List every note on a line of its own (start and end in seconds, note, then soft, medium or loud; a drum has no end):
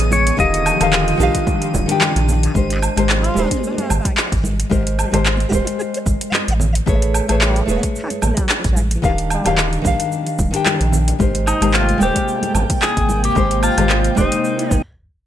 0.00 0.31 A1 medium
0.00 0.36 C#3 medium
0.00 0.34 A3 medium
0.00 0.36 B3 medium
0.00 0.35 G#4 medium
0.00 0.36 G#4 loud
0.00 0.36 B4 medium
0.00 0.37 C#5 medium
0.00 0.15 D#5 medium
0.00 2.56 D#7 medium
0.00 cabasa soft
0.11 0.39 C#5 medium
0.11 high conga medium
0.11 low conga medium
0.11 cabasa medium
0.27 closed hi-hat medium
0.27 cabasa soft
0.37 0.72 D#1 loud
0.37 0.77 D3 medium
0.37 0.76 D#3 loud
0.37 2.52 F3 medium
0.37 2.52 F4 medium
0.37 2.53 G4 medium
0.37 0.77 G4 medium
0.37 1.43 D#5 loud
0.37 0.78 F5 loud
0.37 kick loud
0.37 cabasa soft
0.54 closed hi-hat soft
0.54 cabasa soft
0.66 cabasa medium
0.66 low woodblock medium
0.80 1.13 D#1 loud
0.80 1.17 D3 medium
0.80 1.16 D#3 medium
0.80 1.17 G4 medium
0.80 1.18 F5 medium
0.80 closed hi-hat medium
0.80 cabasa soft
0.80 low woodblock medium
0.93 clap loud
0.93 cabasa soft
1.08 closed hi-hat soft
1.08 cabasa soft
1.17 1.29 A#1 medium
1.17 1.85 D#3 medium
1.17 1.86 D4 medium
1.17 1.86 G4 medium
1.17 high conga medium
1.17 cabasa medium
1.23 1.87 F5 loud
1.35 kick medium
1.35 closed hi-hat medium
1.35 cabasa soft
1.47 kick loud
1.47 high conga medium
1.47 cabasa soft
1.62 closed hi-hat soft
1.62 cabasa soft
1.74 1.83 D#1 medium
1.74 kick medium
1.74 high conga medium
1.74 low conga medium
1.74 cabasa medium
1.86 2.51 D#3 medium
1.86 2.52 D4 medium
1.86 2.53 G4 medium
1.86 closed hi-hat medium
1.86 cabasa soft
1.92 2.53 G5 medium
2.01 clap loud
2.01 high conga medium
2.01 cabasa soft
2.16 2.48 A#1 loud
2.16 closed hi-hat soft
2.16 cabasa soft
2.28 low conga medium
2.28 cabasa medium
2.43 closed hi-hat medium
2.43 cabasa soft
2.54 2.88 G#1 loud
2.54 2.93 G#3 medium
2.54 2.93 G4 medium
2.54 2.94 A#4 medium
2.54 2.94 C5 medium
2.54 kick loud
2.54 cabasa soft
2.70 closed hi-hat soft
2.70 cabasa soft
2.82 cabasa medium
2.82 low woodblock medium
2.96 3.29 G#1 loud
2.96 3.33 G#3 medium
2.96 3.33 G4 medium
2.96 3.34 A#4 medium
2.96 3.34 C5 medium
2.96 closed hi-hat soft
2.96 cabasa soft
2.96 low woodblock medium
3.09 clap loud
3.09 cabasa soft
3.24 closed hi-hat soft
3.24 cabasa soft
3.34 3.45 D#1 medium
3.34 4.67 G#3 medium
3.34 4.68 G4 medium
3.34 4.69 A#4 medium
3.34 high conga medium
3.34 cabasa medium
3.39 4.70 C5 medium
3.51 kick medium
3.51 closed hi-hat medium
3.51 cabasa soft
3.64 cabasa soft
3.78 closed hi-hat soft
3.78 high conga medium
3.78 cabasa soft
3.90 4.00 G#1 medium
3.90 high conga medium
3.90 low conga medium
3.90 cabasa medium
3.90 low woodblock medium
4.05 kick loud
4.05 closed hi-hat soft
4.05 cabasa soft
4.17 clap loud
4.17 cabasa soft
4.32 4.64 G#1 medium
4.32 kick loud
4.32 closed hi-hat soft
4.32 cabasa soft
4.44 high conga medium
4.44 cabasa medium
4.60 closed hi-hat medium
4.60 cabasa soft
4.69 5.04 G#1 loud
4.69 5.09 G#3 medium
4.69 5.09 G4 medium
4.69 5.10 A#4 medium
4.69 5.10 C5 loud
4.69 kick loud
4.69 cabasa soft
4.87 closed hi-hat soft
4.87 cabasa soft
4.99 cabasa medium
4.99 low woodblock medium
5.12 5.45 G#1 medium
5.12 5.48 G#3 medium
5.12 5.49 G4 medium
5.12 5.50 A#4 medium
5.12 5.50 C5 medium
5.12 closed hi-hat soft
5.12 low conga medium
5.12 cabasa soft
5.12 low woodblock medium
5.26 clap loud
5.26 cabasa soft
5.40 closed hi-hat soft
5.40 cabasa soft
5.49 5.62 D#1 medium
5.49 6.57 G#3 medium
5.49 6.58 G4 medium
5.49 6.59 A#4 medium
5.49 kick medium
5.49 high conga medium
5.49 low conga medium
5.49 cabasa medium
5.55 6.60 C5 medium
5.67 closed hi-hat medium
5.67 cabasa soft
5.80 cabasa soft
5.94 closed hi-hat soft
5.94 cabasa soft
6.06 6.16 G#1 loud
6.06 kick loud
6.06 high conga medium
6.06 cabasa medium
6.21 closed hi-hat soft
6.21 cabasa soft
6.32 clap medium
6.32 high conga medium
6.32 cabasa soft
6.48 6.80 A1 medium
6.48 closed hi-hat soft
6.48 cabasa soft
6.60 low conga medium
6.60 cabasa medium
6.75 closed hi-hat medium
6.75 cabasa soft
6.86 7.21 A1 loud
6.86 7.25 A3 medium
6.86 7.26 G#4 medium
6.86 7.26 B4 medium
6.86 7.26 C#5 medium
6.86 kick loud
6.86 cabasa soft
7.02 closed hi-hat soft
7.02 cabasa soft
7.14 cabasa medium
7.14 low woodblock medium
7.28 7.61 A1 medium
7.28 7.64 A3 medium
7.28 7.65 G#4 medium
7.28 7.66 B4 medium
7.28 7.66 C#5 medium
7.28 closed hi-hat soft
7.28 cabasa soft
7.28 low woodblock medium
7.41 clap loud
7.41 cabasa soft
7.56 closed hi-hat soft
7.56 cabasa soft
7.66 7.78 E1 medium
7.66 8.99 A3 medium
7.66 9.00 G#4 medium
7.66 9.01 B4 medium
7.66 high conga medium
7.66 cabasa medium
7.71 9.02 C#5 medium
7.83 kick medium
7.83 closed hi-hat medium
7.83 cabasa soft
7.96 cabasa soft
8.10 closed hi-hat soft
8.10 high conga medium
8.10 cabasa soft
8.22 8.32 A1 medium
8.22 high conga medium
8.22 low conga medium
8.22 cabasa medium
8.22 low woodblock medium
8.37 kick loud
8.37 closed hi-hat soft
8.37 cabasa soft
8.49 clap loud
8.49 cabasa soft
8.64 8.97 A1 medium
8.64 kick loud
8.64 closed hi-hat soft
8.64 cabasa soft
8.76 high conga medium
8.76 cabasa medium
8.91 closed hi-hat soft
8.91 cabasa soft
9.02 9.37 D#1 loud
9.02 9.41 D#3 medium
9.02 9.42 D4 medium
9.02 9.42 G4 medium
9.02 9.43 F5 loud
9.02 kick loud
9.02 cabasa soft
9.18 closed hi-hat soft
9.18 cabasa soft
9.30 cabasa medium
9.30 low woodblock medium
9.44 9.78 D#1 loud
9.44 9.80 D#3 medium
9.44 9.81 D4 medium
9.44 9.82 G4 medium
9.44 9.83 F5 medium
9.44 closed hi-hat soft
9.44 low conga medium
9.44 cabasa soft
9.44 low woodblock medium
9.58 clap loud
9.58 cabasa soft
9.73 closed hi-hat soft
9.73 cabasa soft
9.82 9.94 A#1 medium
9.82 10.49 D#3 medium
9.82 10.50 D4 medium
9.82 10.51 G4 medium
9.82 kick loud
9.82 high conga medium
9.82 low conga medium
9.82 cabasa medium
9.87 10.52 F5 medium
10.00 closed hi-hat soft
10.00 cabasa soft
10.12 cabasa soft
10.27 closed hi-hat soft
10.27 cabasa soft
10.39 10.48 D#1 medium
10.39 kick loud
10.39 high conga medium
10.39 cabasa medium
10.51 11.15 D#3 medium
10.51 11.16 D4 medium
10.51 11.17 G4 medium
10.51 closed hi-hat soft
10.51 cabasa soft
10.56 11.18 G5 loud
10.66 clap medium
10.66 high conga medium
10.66 cabasa soft
10.80 11.13 A#1 medium
10.80 closed hi-hat soft
10.80 cabasa soft
10.92 low conga medium
10.92 cabasa medium
11.08 closed hi-hat soft
11.08 cabasa soft
11.19 11.53 G#1 loud
11.19 14.83 C3 medium
11.19 11.58 G#3 medium
11.19 14.83 A#3 medium
11.19 11.58 G4 medium
11.19 11.59 A#4 medium
11.19 11.59 C5 medium
11.19 14.83 G5 medium
11.19 kick loud
11.19 cabasa soft
11.35 closed hi-hat soft
11.35 cabasa soft
11.47 11.72 D#4 medium
11.47 cabasa medium
11.47 low woodblock medium
11.60 11.94 G#1 loud
11.60 11.97 G#3 medium
11.60 11.98 G4 medium
11.60 11.98 A#4 medium
11.60 11.99 C5 medium
11.60 closed hi-hat soft
11.60 cabasa soft
11.60 low woodblock medium
11.74 12.02 F4 medium
11.74 clap medium
11.74 cabasa soft
11.89 closed hi-hat soft
11.89 cabasa soft
11.98 12.10 D#1 medium
11.98 13.32 G#3 medium
11.98 13.33 A#4 medium
11.98 13.33 G5 medium
11.98 high conga medium
11.98 cabasa medium
12.03 12.52 G4 loud
12.03 13.34 C5 medium
12.16 kick medium
12.16 closed hi-hat medium
12.16 cabasa soft
12.28 cabasa soft
12.43 closed hi-hat soft
12.43 high conga medium
12.43 cabasa soft
12.54 12.64 G#1 medium
12.54 high conga medium
12.54 low conga medium
12.54 cabasa medium
12.54 low woodblock medium
12.70 kick loud
12.70 closed hi-hat soft
12.70 cabasa soft
12.82 13.21 G#4 loud
12.82 clap medium
12.82 cabasa soft
12.97 13.29 G#1 medium
12.97 kick medium
12.97 closed hi-hat soft
12.97 cabasa soft
13.09 high conga medium
13.09 cabasa medium
13.24 13.61 G4 loud
13.24 closed hi-hat medium
13.24 cabasa soft
13.35 13.69 G#1 loud
13.35 13.74 G#3 loud
13.35 13.74 G4 medium
13.35 13.75 A#4 medium
13.35 13.75 C5 loud
13.35 kick loud
13.35 cabasa soft
13.51 closed hi-hat soft
13.51 cabasa soft
13.63 14.14 F4 medium
13.63 cabasa medium
13.63 low woodblock medium
13.77 14.10 G#1 loud
13.77 14.14 G#3 medium
13.77 14.14 G4 medium
13.77 14.15 A#4 medium
13.77 14.15 C5 medium
13.77 closed hi-hat soft
13.77 low conga medium
13.77 cabasa soft
13.77 low woodblock medium
13.89 clap medium
13.89 cabasa soft
14.04 closed hi-hat soft
14.04 cabasa soft
14.15 14.27 D#1 medium
14.15 14.83 G#3 medium
14.15 14.83 D#4 medium
14.15 14.83 G4 medium
14.15 14.83 A#4 medium
14.15 kick medium
14.15 high conga medium
14.15 low conga medium
14.15 cabasa medium
14.20 14.83 C5 medium
14.32 closed hi-hat soft
14.32 cabasa soft
14.44 cabasa soft
14.59 closed hi-hat soft
14.59 cabasa soft
14.71 14.81 G#1 medium
14.71 kick loud
14.71 high conga medium
14.71 cabasa medium